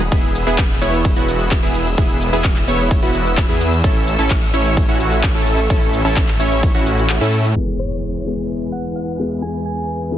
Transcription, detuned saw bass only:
0.12 0.45 E1 loud
0.47 0.79 E1 medium
0.82 1.14 E1 loud
1.17 1.61 E1 loud
1.63 1.96 E1 loud
1.98 2.31 E1 loud
2.33 2.65 E1 medium
2.68 3.00 E1 loud
3.03 3.47 E1 loud
3.49 3.82 E2 loud
3.84 4.17 A1 loud
4.19 4.52 A1 loud
4.54 4.86 A1 loud
4.89 5.33 A1 loud
5.35 5.68 A1 loud
5.70 6.03 A1 loud
6.05 6.38 A1 loud
6.40 6.72 A1 loud
6.75 7.19 A1 loud
7.21 7.54 A2 loud

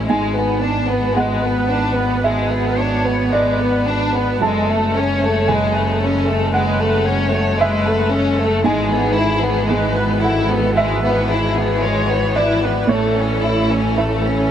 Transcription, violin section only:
0.08 0.33 G#3 soft
0.35 0.63 B3 soft
0.61 0.89 D4 soft
0.90 1.17 B3 soft
1.15 1.43 G#3 soft
1.43 1.70 B3 soft
1.70 1.97 D4 soft
1.96 2.24 B3 soft
2.24 2.49 G#3 soft
2.49 2.77 B3 soft
2.78 3.05 D4 soft
3.06 3.33 B3 soft
3.33 3.60 G#3 soft
3.60 3.87 B3 soft
3.87 4.15 D4 soft
4.15 4.42 B3 soft
4.43 4.68 G#3 soft
4.71 4.97 A3 soft
4.97 5.23 C#4 soft
5.24 5.50 A3 soft
5.51 5.76 G#3 medium
5.76 6.02 A3 soft
6.03 6.28 C#4 soft
6.28 6.54 A3 soft
6.55 6.79 G#3 soft
6.81 7.07 A3 medium
7.07 7.33 C#4 medium
7.32 7.59 A3 soft
7.59 7.86 G#3 soft
7.87 8.13 A3 soft
8.11 8.38 C#4 medium
8.40 8.66 A3 soft
8.65 8.90 G#3 medium
8.92 9.18 B3 soft
9.17 9.43 E4 medium
9.42 9.69 B3 medium
9.70 9.96 G#3 soft
9.96 10.23 B3 soft
10.22 10.49 E4 soft
10.50 10.76 B3 soft
10.76 11.01 G#3 soft
11.05 11.30 B3 soft
11.31 11.57 E4 soft
11.57 11.83 B3 soft
11.83 12.09 G#3 medium
12.10 12.36 B3 soft
12.37 12.63 E4 soft
12.63 12.89 B3 soft
12.90 13.14 A3 soft
13.17 13.43 C#4 soft
13.43 13.70 E4 soft
13.72 13.98 C#4 soft
13.98 14.25 A3 soft
14.25 14.51 C#4 soft

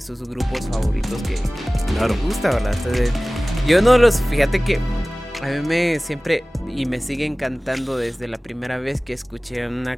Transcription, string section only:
0.57 1.59 B4 medium
0.79 3.28 G5 medium
1.25 2.44 D4 medium
1.41 2.44 A4 medium
2.09 2.94 E4 medium
2.31 2.94 B4 medium
2.94 3.78 F4 medium
3.21 3.78 C5 medium
3.32 3.78 G5 medium
3.78 6.80 E4 medium
3.85 6.87 B4 medium
3.92 6.93 E5 medium

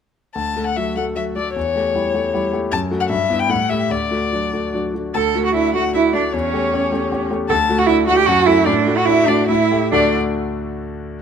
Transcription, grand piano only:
0.35 1.52 D2 soft
0.56 0.75 A3 soft
0.56 0.75 A4 soft
0.77 0.95 F#4 soft
0.77 0.95 A4 soft
0.97 1.15 A3 soft
0.97 1.15 A4 soft
1.16 1.34 F#4 soft
1.16 1.34 A4 soft
1.36 1.54 A3 soft
1.36 1.54 A4 soft
1.56 2.68 E2 soft
1.75 1.93 A3 soft
1.75 1.93 G4 soft
1.95 2.13 E4 soft
1.95 2.13 G4 soft
2.14 2.32 A3 soft
2.14 2.32 G4 soft
2.34 2.51 E4 soft
2.34 2.51 G4 soft
2.53 2.70 A3 soft
2.53 2.70 G4 soft
2.72 3.10 F#2 soft
2.91 3.09 A3 soft
2.91 3.09 F#4 soft
3.10 3.48 G2 medium
3.30 3.48 B3 soft
3.30 3.48 E4 soft
3.49 3.89 A2 medium
3.70 3.89 A3 soft
3.70 3.89 G4 soft
3.90 5.11 D2 soft
4.11 4.30 A3 soft
4.11 4.30 F#4 soft
4.32 4.51 D4 soft
4.32 4.51 F#4 soft
4.53 4.72 A3 soft
4.53 4.72 F#4 soft
4.74 4.93 D4 soft
4.74 4.93 F#4 soft
4.94 5.13 A3 soft
4.94 5.13 F#4 soft
5.15 6.29 D2 medium
5.35 5.53 A3 soft
5.35 5.53 F#4 soft
5.54 5.72 D4 soft
5.54 5.72 F#4 soft
5.74 5.92 A3 soft
5.74 5.92 F#4 soft
5.94 6.12 D4 soft
5.94 6.12 F#4 soft
6.14 6.31 A3 soft
6.14 6.32 F#4 soft
6.34 7.46 E2 medium
6.53 6.71 A3 soft
6.53 6.71 G4 soft
6.73 6.90 C#4 soft
6.73 6.90 G4 soft
6.92 7.09 A3 soft
6.92 7.09 G4 soft
7.12 7.29 C#4 soft
7.12 7.29 G4 medium
7.31 7.48 A3 soft
7.31 7.48 G4 soft
7.50 8.25 D2 medium
7.69 7.87 A3 soft
7.69 7.87 F#4 medium
7.88 8.06 D4 soft
7.88 8.06 F#4 medium
8.07 8.25 A3 soft
8.07 8.25 F#4 medium
8.27 8.65 F#2 medium
8.47 8.65 A3 soft
8.47 8.65 F#4 medium
8.66 9.47 A2 medium
8.87 9.05 A3 medium
8.87 9.05 F#4 medium
9.07 9.26 D4 soft
9.07 9.26 F#4 soft
9.28 9.47 A3 soft
9.28 9.47 F#4 medium
9.49 9.91 A2 medium
9.71 9.90 A3 soft
9.71 9.91 G4 soft
9.92 10.16 D2 medium
9.92 10.16 D3 medium
9.92 10.16 A3 medium
9.92 10.16 D4 medium
9.92 10.16 F#4 medium
9.92 10.16 D5 medium

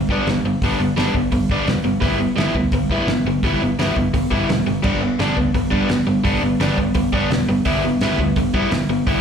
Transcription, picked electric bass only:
0.08 0.20 G2 medium
0.27 0.38 G1 medium
0.44 0.55 G1 medium
0.62 0.73 G1 medium
0.80 0.91 G1 medium
0.97 1.08 G1 medium
1.15 1.26 G1 medium
1.32 1.43 G1 loud
1.50 1.61 G1 medium
1.66 1.78 E1 medium
1.85 1.96 G1 medium
2.02 2.25 G1 medium
2.37 2.49 G1 medium
2.55 2.66 D2 medium
2.72 2.84 G1 medium
2.89 3.01 G2 medium
3.07 3.19 G1 medium
3.25 3.37 G1 medium
3.43 3.55 G1 medium
3.62 3.73 G1 medium
3.79 3.90 G1 medium
3.96 4.08 G1 medium
4.13 4.25 G1 medium
4.32 4.43 G1 medium
4.50 4.61 E1 medium
4.67 4.78 G1 medium
4.84 5.07 G1 loud
5.20 5.31 G1 medium
5.37 5.48 D2 medium
5.54 5.66 G1 medium
5.72 5.84 G2 medium
5.90 6.01 G1 medium
6.07 6.19 G1 medium
6.25 6.37 G1 medium
6.42 6.54 G1 medium
6.60 6.71 G1 medium
6.77 6.89 G1 medium
6.95 7.06 G1 medium
7.13 7.24 G1 medium
7.30 7.42 E1 medium
7.48 7.59 G1 medium
7.65 7.88 G1 medium
8.01 8.13 G1 medium
8.18 8.30 D2 medium
8.36 8.47 G1 medium
8.54 8.65 G2 medium
8.71 8.83 G1 medium
8.87 8.99 G1 medium
9.07 9.18 G1 medium

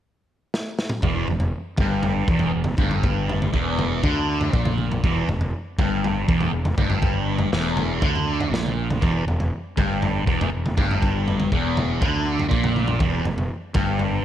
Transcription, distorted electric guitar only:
1.04 1.27 E2 loud
1.30 1.49 E2 medium
1.80 2.28 G2 loud
2.29 2.52 E2 medium
2.53 2.73 E2 medium
2.78 3.52 G2 loud
3.53 4.02 E2 loud
4.03 4.54 D3 loud
4.54 5.03 A#2 loud
5.05 5.28 E2 loud
5.30 5.49 E2 medium
5.80 6.27 G2 loud
6.28 6.52 E2 loud
6.53 6.73 E2 medium
6.78 7.52 G2 loud
7.52 8.02 E2 loud
8.03 8.53 D3 loud
8.53 9.02 A#2 medium
9.01 9.25 E2 loud
9.26 9.47 E2 medium
9.77 10.26 G2 medium
10.26 10.51 E2 medium
10.52 10.72 E2 medium
10.77 11.51 G2 loud
11.53 12.01 E2 loud
12.02 12.48 D3 loud
12.48 12.99 A#2 loud
13.00 13.24 E2 loud
13.27 13.46 E2 medium
13.76 14.24 G2 loud

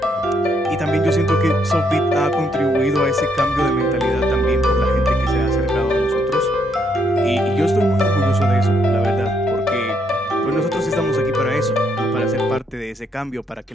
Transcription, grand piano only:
0.03 0.30 E5 medium
0.24 0.51 G4 medium
0.45 0.72 D5 medium
0.88 1.14 E5 medium
1.08 1.35 D5 medium
1.29 1.56 B4 medium
1.50 1.77 D5 medium
1.71 1.98 E5 medium
1.92 2.19 G4 medium
2.11 2.39 D5 medium
2.54 2.81 E5 medium
2.75 3.02 D5 medium
2.97 3.24 B4 medium
3.18 3.37 D5 medium
3.39 3.66 D5 medium
3.60 3.87 G4 medium
3.81 4.08 C5 medium
4.01 4.28 G4 medium
4.22 4.49 D5 medium
4.43 4.70 C5 medium
4.64 4.91 B4 medium
4.85 5.12 C5 medium
5.07 5.34 D5 medium
5.28 5.55 G4 medium
5.49 5.76 C5 medium
5.70 5.96 G4 medium
5.90 6.17 D5 medium
6.12 6.38 C5 medium
6.33 6.60 B4 medium
6.54 6.80 C5 medium
6.75 7.02 F5 medium
6.96 7.22 G4 medium
7.17 7.44 E5 medium
7.39 7.65 G4 medium
7.60 7.86 F5 medium
7.80 8.07 E5 medium
8.00 8.27 D5 medium
8.22 8.48 E5 medium
8.42 8.69 F5 medium
8.64 8.90 G4 medium
8.84 9.11 E5 medium
9.05 9.32 G4 medium
9.26 9.53 F5 medium
9.47 9.74 E5 medium
9.67 9.95 D5 medium
9.89 10.16 E5 medium
10.10 10.37 D5 medium
10.31 10.58 G4 medium
10.52 10.79 C5 medium
10.72 11.00 G4 medium
10.92 11.20 D5 medium
11.13 11.41 C5 medium
11.34 11.62 B4 medium
11.54 11.83 C5 medium
11.76 12.04 D5 medium
11.97 12.25 G4 medium
12.18 12.46 C5 medium
12.38 12.58 G4 medium

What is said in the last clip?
Y también yo siento que Softbeat ha contribuido a ese cambio de mentalidad también por la gente que se ha acercado a nosotros. Y, yo estoy muy orgulloso de eso, la verdad, porque pues nosotros estamos aquí para eso, no para ser parte de ese cambio, para que